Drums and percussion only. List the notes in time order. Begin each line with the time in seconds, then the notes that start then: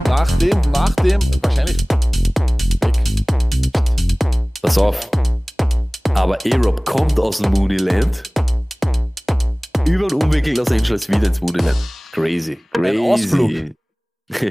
0.05 kick, closed hi-hat
0.17 closed hi-hat
0.29 open hi-hat
0.40 closed hi-hat
0.52 kick, closed hi-hat
0.63 closed hi-hat
0.75 open hi-hat
0.87 closed hi-hat
0.98 kick, closed hi-hat
1.10 closed hi-hat
1.21 open hi-hat
1.33 closed hi-hat
1.44 kick, closed hi-hat
1.56 closed hi-hat
1.67 open hi-hat
1.79 closed hi-hat
1.90 kick, closed hi-hat
2.02 closed hi-hat
2.13 open hi-hat
2.25 closed hi-hat
2.36 kick, closed hi-hat
2.48 closed hi-hat
2.59 open hi-hat
2.71 closed hi-hat
2.82 kick, closed hi-hat
2.94 closed hi-hat
3.06 open hi-hat
3.17 closed hi-hat
3.29 kick, closed hi-hat
3.40 closed hi-hat
3.52 open hi-hat
3.63 closed hi-hat
3.75 kick, closed hi-hat
3.86 closed hi-hat
3.98 open hi-hat
4.09 closed hi-hat
4.21 kick, closed hi-hat
4.32 closed hi-hat
4.56 closed hi-hat
4.67 kick, closed hi-hat
4.79 closed hi-hat
5.02 closed hi-hat
5.13 kick, closed hi-hat
5.25 closed hi-hat
5.48 closed hi-hat
5.59 kick, closed hi-hat
5.71 closed hi-hat
5.94 closed hi-hat
6.05 kick, closed hi-hat
6.17 closed hi-hat
6.40 closed hi-hat
6.52 kick, closed hi-hat
6.63 closed hi-hat
6.86 closed hi-hat
6.98 kick, closed hi-hat
7.09 closed hi-hat
7.32 closed hi-hat
7.44 kick, closed hi-hat
7.55 closed hi-hat
7.79 closed hi-hat
7.90 kick, closed hi-hat
8.02 closed hi-hat
8.25 closed hi-hat
8.36 kick, closed hi-hat
8.48 closed hi-hat
8.71 closed hi-hat
8.82 kick, closed hi-hat
8.94 closed hi-hat
9.17 closed hi-hat
9.28 kick, closed hi-hat
9.40 closed hi-hat
9.63 closed hi-hat
9.75 kick, closed hi-hat
9.86 closed hi-hat
10.09 closed hi-hat
10.21 kick, closed hi-hat
10.32 closed hi-hat
10.56 closed hi-hat
10.67 kick, closed hi-hat
10.79 closed hi-hat
11.02 closed hi-hat
11.13 kick, closed hi-hat
11.25 closed hi-hat
11.48 closed hi-hat
11.59 kick, crash
12.75 cross-stick